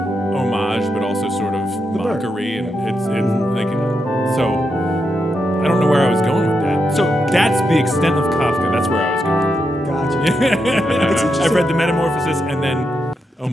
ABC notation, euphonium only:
X:1
M:4/4
L:1/8
Q:1/4=92
K:G
V:1 name="Euphonium" clef=bass
G, z A, B, G, A, B, B, | G,3 D, C,2 E,2 | F,3 E, D,2 B,,2 | D, B,, A,, z E, D, ^C, B,, |
A,, A,, ^C, C, D, C, D,2 |]